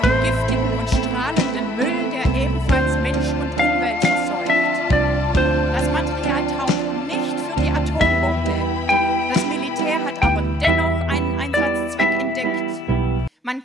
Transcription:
Already playing: A4 E5 B5
0.03 A1 A2 E3 A3 B3 C4 E4 C5, kick, ride
0.48 A3 B3 C4 E4, ride
0.92 E3 A3 B3 C4, kick, snare, ride
0.96 E4
1.36 A2 E3 A3 B3 C4 E4, snare, ride
1.40 B4
1.80 E3 A3 B3 C4 E4, ride
2.25 C2 A3 B3 C4 E4, kick, ride
2.68 D2 D3 F3 A3 C4 D4 F4 D5 A5, kick, ride
2.72 C5
3.13 F3 A3 C4 D4 F4, ride
3.57 D3 F3 A3 C4 D4 F4 F5, ride
4.02 D3 F3 A3 C4 D4 F4 F5, snare, ride
4.46 D3 F3 A3 C4 D4 F4, ride
4.50 E5
4.90 C2 F3 C4 D4 F4 D5, kick, ride
4.94 A3
5.34 D2 D3 F3 A3 C4 D4 F4 C5, kick, ride
5.79 F3 A3 C4 D4 F4, ride
6.23 D3 F3 A3 C4 D4 F4, ride
6.68 D3 F3 A3 C4 D4 F4, snare, ride
7.12 D3 F3 A3 C4 D4 F4, ride
7.56 D2 F3 A3 C4 D4 F4, ride
8.00 E2 B2 E3 G3 B3 E4 B4 E5 G5 B5, kick, ride
8.45 G3 B3 E4, ride
8.49 E3
8.89 E3 G3 B3 E4 G5, ride
9.33 E2 B2 E3 G3 B3 E4, snare, ride
9.78 E3 G3 B3 E4, ride
10.22 D2 E3 G3 B3 E4 G5, kick, ride
10.64 E2 B2 E3 G3 B3 E4 E5
10.68 G3 B3 E4
11.10 E3 G3 B3 E4
11.54 E3 G3 B3 E4 D5
11.99 E2 B2 E3 G3 B3 E4 E5
12.43 E3 G3 B3 E4
12.88 B1 E3 G3 B3 E4

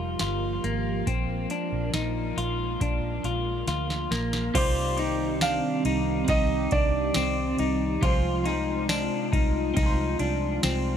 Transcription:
Already playing: F1 F3 G3 A#3 F4
0.19 G1 F4, snare, closed hi-hat
0.64 G#1 A#3, closed hi-hat
1.07 A#1 G#3 C4 F4, kick, closed hi-hat
1.50 D4, closed hi-hat
1.72 A#1
1.94 A#1 D#4, snare, closed hi-hat
2.37 A#1 F4, closed hi-hat
2.81 A#1 D4, kick, closed hi-hat
3.24 A#1 F4, closed hi-hat
3.67 D2 F4, snare, closed hi-hat
3.90 snare
4.11 A#1 A#3, snare, closed hi-hat
4.33 snare
4.54 C2 C3 D#3 G3 C4 D#4 F4 G4 C5 D5, kick, crash, ride
4.97 D#4 G4 D5, ride
5.01 C4 D#4
5.41 D4 F5, snare, ride, tambourine
5.85 C2 D#4, ride
6.25 C4 D#4, kick, ride
6.29 C2 D#4 D#5
6.34 G4
6.71 C2 D4 D5, kick, ride
7.14 C2 C4, snare, ride, tambourine
7.59 C2 D#4, ride
8.01 C2 C3 F3 G#3 C4 F4 G#4 C5, kick, ride
8.05 C5
8.44 D#4 G#4 C5, ride
8.48 C4 F4
8.89 D4, snare, ride, tambourine
9.33 C2 D#4, kick, ride
9.74 C2 C4 D#4, kick, ride
9.79 F4 G#4
9.86 C5
10.19 C2 D4, ride
10.63 C2 C4, snare, ride, tambourine

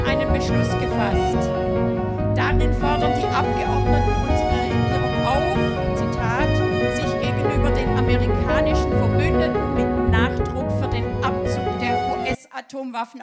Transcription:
0.07 D#2 C#3 F#3 D#4 C#5
0.28 D#2 F#4
0.48 A#1 A#3 D#5
0.70 F#4
0.81 D#2
0.91 A#3 F5
1.12 D#2 F#4 F#5
1.33 D#2 A#3 C#5
1.55 F#4
1.66 G#2
1.76 A#1 A#3
1.97 G#1 F#4
2.18 G#1 B2 G#3 D#4 F#4
2.39 F#4
2.51 F#1
2.60 B3
2.81 D#2 F#4 F5
3.02 G#1 B3 F#5
3.23 G#4
3.34 F#1
3.44 B3 G#5
3.65 G#1 F#4
3.86 F#1 B3 G#5
4.07 G#4
4.18 D#2
4.28 D#2 C#3 F#3 D#4 F#5
4.49 D#2 F#4
4.70 A#1 A#3 D#5
4.91 F#4
5.02 D#2
5.13 A#3
5.33 D#2 F#4
5.55 D#2 A#3
5.76 F#4 C#5
5.86 G#2
5.97 A#3
6.18 A#1 F#4
6.39 G#1 B2 G#3 D#4 F#4 D#5
6.60 F#4
6.71 F#1 D#5
6.81 B3
7.02 D#2 F#4 C#5
7.23 G#1 B3 B4
7.44 G#4
7.55 F#1
7.66 B3 A#4
7.86 G#1 F#4
8.07 F#1 B3 B4
8.29 G#4 C#5
8.38 D#2
8.49 C#2 D#3 B3 D#4 F#4
8.70 C#2 F#4
8.92 G#1 B3
9.13 F#4
9.23 C#2
9.34 B3
9.55 C#2 G#4
9.76 C#2 B3
9.97 F#4
10.07 F2
10.19 B3
10.39 C#3 G#4
10.59 G#2 F#3 B3 D#4 G#4
10.82 F#4 G#4
10.91 G#2 A#4
11.03 B3 B4
11.13 G#2
11.24 G#2 F#4 C#5
11.45 G#2 B3 D#5
11.56 F#5
11.66 G#2 G#4
11.77 F#5
11.87 B3
12.09 F#4
12.20 F5
12.29 B2 B3

